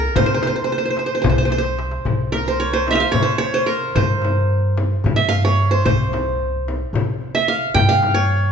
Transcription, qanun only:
Already playing: A#4
0.16 C5
0.26 C5
0.34 C5
0.43 C5
0.47 C5
0.56 C5
0.64 C5
0.72 C5
0.78 C5
0.85 C5
0.90 C5
0.99 C5
1.06 C5
1.15 C5
1.22 C5
1.30 C5
1.38 C5
1.45 C5
1.52 C5
1.58 C5
2.32 A#4
2.48 C5
2.60 C#5
2.73 C5
2.91 E5 F5
2.95 E5
3.00 F5
3.12 C#5
3.23 C5
3.38 C#5
3.54 C5
3.66 A#4
3.96 C5
5.16 E5
5.29 F5
5.45 C#5
5.71 C5
5.85 C5
7.35 E5
7.48 F5
7.75 G5
7.89 F5
8.14 C#5

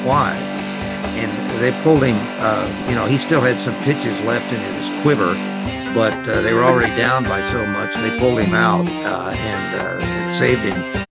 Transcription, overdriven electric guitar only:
Already playing: G3 B3 D4
0.10 G2 D3 G3 B3 D4
0.34 G3 B3 D4
0.54 D3 G3 B3 D4
0.79 G3 B3 D4
1.03 G2 D3 G3 B3 D4
1.24 B3 D4
1.28 G3
1.48 D3 G3 B3 D4
1.95 G2 D3 G3 B3
1.99 D4
2.19 B3 D4
2.23 G3
2.43 D3 G3 B3 D4
2.65 G3 B3 D4
2.87 G2 D3 G3 B3 D4
3.12 G3 B3 D4
3.35 D3 G3 B3 D4
3.80 G2 D3 G3 B3 D4
4.01 G3 B3 D4
4.26 D3 G3 B3 D4
4.48 B3 D4
4.52 G3
4.73 G2 D3 G3 B3 D4
4.95 G3 B3 D4
5.18 D3 G3 B3 D4
5.66 C3 C4
6.11 C3
6.34 F3 F4
6.79 C3 C4
7.26 G3 G4
7.50 muted overdriven electric guitar stroke
7.95 A#3 A#4
8.18 D#3 D#4
8.41 F3 F4
8.86 D#3 D#4
9.11 C3
9.32 C3 C4
9.78 C3
10.00 F3 F4
10.47 C3 C4
10.94 G3 G4

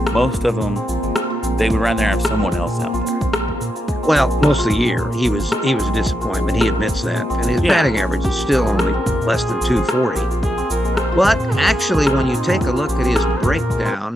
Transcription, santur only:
Already playing: C4 F4
0.06 A#3
0.21 A#3
0.34 A#3
0.49 F4
0.61 G#3
0.76 C4
0.88 F4
1.03 G#3
1.16 A#3
1.30 F4
1.43 C4
1.58 C4
1.70 A#3
1.85 A#3
1.97 A#3
2.12 F4
2.25 G#3
2.40 C4
2.52 F4
2.67 G#3
2.79 A#3
2.94 F4
3.06 C4
3.21 C4
3.33 A#3
3.48 A#3
3.61 A#3
3.76 F4
3.88 G#3
4.03 C4
4.16 F4
4.30 G#3
4.43 A#3
4.58 F4
4.70 C#4
4.85 C4
4.98 A#3
5.12 A#3
5.25 A#3
5.39 F4
5.52 G#3
5.66 C4
5.79 F4
5.94 G#3
6.06 A#3
6.21 F4
6.33 C#4
6.48 C4
6.61 A#3
6.75 A#3
6.88 A#3
7.03 F4
7.15 G#3
7.30 C4
7.42 F4
7.57 F3
7.70 G#3
7.84 A#3
7.97 C#4
8.12 A#4
8.24 A#3
8.39 A#3
8.52 A#3
8.66 F4
8.79 G#3
8.94 C4
9.06 F4
9.21 G#3
9.34 A#3
9.48 F4
9.61 C4
9.76 C4
9.89 A#3
10.03 A#3
10.16 A#3
10.31 F4
10.43 G#3
10.58 C4
10.70 F4
10.85 G#3
10.97 A#3
11.12 F4
11.25 C4
11.40 C4
11.53 A#3
11.67 A#3
11.80 A#3
11.94 F4
12.07 G#3
12.22 C4
12.34 F4
12.49 G#3
12.61 A#3
12.76 F4
12.88 C#4
13.03 C4
13.15 A#3
13.30 A#3
13.43 A#3
13.58 F4
13.71 G#3
13.85 C4

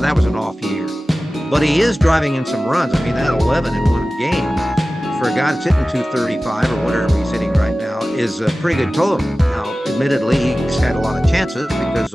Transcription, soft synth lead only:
2.01 D#5
2.48 E5
3.40 A#5
4.32 G#5
5.25 F#5
5.71 D#5
6.57 D#5
6.63 C#5
9.39 B4
9.86 C#5
10.78 F#5
11.25 E5

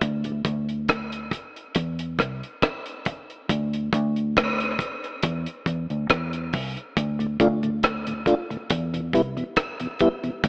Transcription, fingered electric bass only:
0.02 D2
0.45 D2
1.76 E2
2.19 C2
3.50 D2
3.93 D2
5.24 E2
5.67 E2
5.90 D2
6.10 E2
6.54 C2
6.97 D2
7.40 D2
8.71 E2
9.14 C2
10.44 D2

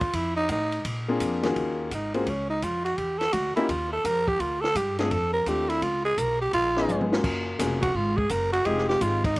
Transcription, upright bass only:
Already playing: D#2
0.13 F2
0.49 A2
0.85 A#2
1.20 F2
1.56 D#2
1.91 G#1
2.27 C#2
2.62 F2
2.98 E2
3.33 D2
3.56 muted upright bass stroke
3.69 D#2
4.04 F2
4.40 D2
4.75 G2
5.11 F2
5.46 D#2
5.82 C#2
6.17 B1
6.53 A#1
6.88 G#1
7.24 F#1
7.59 F1
7.95 G#1
8.30 F#1
8.65 F1
9.01 G#1
9.36 A#1

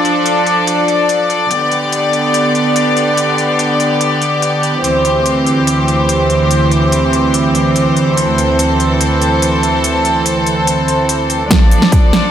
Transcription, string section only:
Already playing: F3 D4 A4 D5
1.51 D3 B3 G4
4.84 D2 E3 C4 C5
8.17 A4
11.51 F3 D4 A4 D5

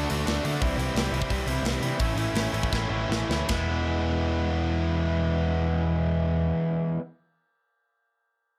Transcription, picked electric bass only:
0.11 D2
0.27 D2
0.44 D3
0.62 C2
0.78 C2
0.95 C2
1.12 C2
1.31 C2
1.46 C2
1.63 C2
1.80 C3
2.00 A1
2.15 A1
2.34 A1
2.54 A1
2.73 A1
2.90 A1
3.09 A1
3.29 D2
3.50 E1

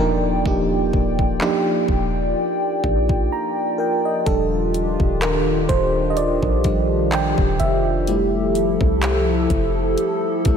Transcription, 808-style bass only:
0.00 D#1
0.46 D#1
0.94 D#1
1.89 D#1
2.84 A#1
4.27 D#1
5.00 D#1
5.70 D#1
6.43 A#1
7.38 D#1
7.60 F1
8.81 C2
9.50 F1
10.46 C2

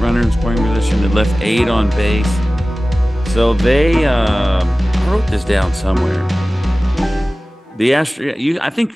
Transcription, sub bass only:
Already playing: E1
0.58 B1
1.58 B1
2.59 B1
3.28 A1
4.27 B1
5.28 B1
5.97 F#2
6.65 B1
6.98 E1

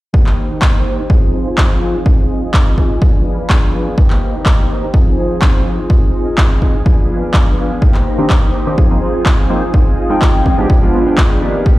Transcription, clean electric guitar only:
0.13 A#3 D#4 G4
0.50 D#4 G4
0.62 A#3 D#4
0.85 A#3 D#4 G4
0.98 D#4 G4
1.09 F3 C4 D#4 G#4
1.33 F3 C4 D#4 G#4
1.45 C4 D#4 G#4
1.57 F3 G#4
1.81 F3 C4 D#4 G#4
1.94 C4 D#4 G#4
2.05 C4 D#4 G#4
2.42 D#4 G#4
2.54 C4 D#4 G#4
2.77 C4 D#4 G#4
2.90 D#4 G#4
3.02 F3 B3 D4 G#4
3.26 F3 B3 D4 G#4
3.38 B3 D4 G#4
3.50 F3 B3 D4 G#4
3.73 F3 B3 D4 G#4
3.86 B3 D4 G#4
3.97 A#3 D#4 G4
4.34 D#4 G4
4.45 A#3 D#4 G4
4.70 A#3 D#4 G4
4.82 D#4 G4
4.93 F3 C4 D#4 G#4
5.17 F3 C4 D#4 G#4
5.41 F3 C4 D#4
5.65 F3 C4 D#4 G#4
5.77 C4 D#4 G#4
5.89 C4
6.25 D#4 G#4
6.37 C4 D#4 G#4
6.61 C4 D#4 G#4
6.73 D#4 G#4
6.85 F3 B3 D4 G#4
7.09 F3 B3 D4 G#4
7.22 B3 D4 G#4
7.33 F3 B3 D4 G#4
7.57 F3 B3 D4 G#4
7.70 B3 D4 G#4
7.81 A#3 D#4 G4
8.18 D#4 G4
8.29 A#3 D#4 G4
8.53 A#3 D#4 G4
8.65 D#4 G4
8.77 F3 C4 D#4 G#4
9.01 F3 C4 D#4 G#4
9.14 C4 D#4 G#4
9.25 F3 C4 D#4 G#4
9.49 F3 C4 D#4 G#4
9.62 C4 D#4 G#4
9.73 C4 D#4 G#4
10.09 D#4 G#4
10.21 C4 D#4 G#4
10.45 C4 D#4 G#4
10.57 D#4 G#4
10.69 F3 B3 D4 G#4
10.93 F3 B3 D4 G#4
11.06 B3 D4 G#4
11.17 F3 B3 D4 G#4
11.41 F3 B3 D4 G#4
11.54 B3 D4 G#4
11.65 A#3 D#4 G4

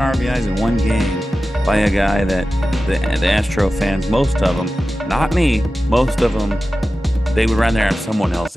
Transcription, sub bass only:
0.14 E1
0.79 B1
1.00 G#1
1.55 B1
1.65 E1
1.86 D#1
2.51 A#1
3.59 D#1
4.24 A#1
4.46 F#1
5.10 D#1
5.32 B1
5.97 F#1
7.05 B1
7.69 F#1

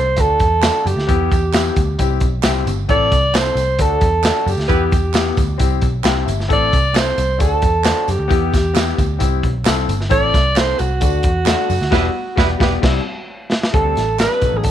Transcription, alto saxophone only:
Already playing: C5
0.20 A4
0.88 G4
2.90 D5
3.36 C5
3.81 A4
4.50 G4
6.53 D5
6.97 C5
7.41 A4
8.10 G4
10.12 D5
10.57 C5
10.79 F#4
13.74 A4
14.20 B4
14.57 G#4
14.65 A4

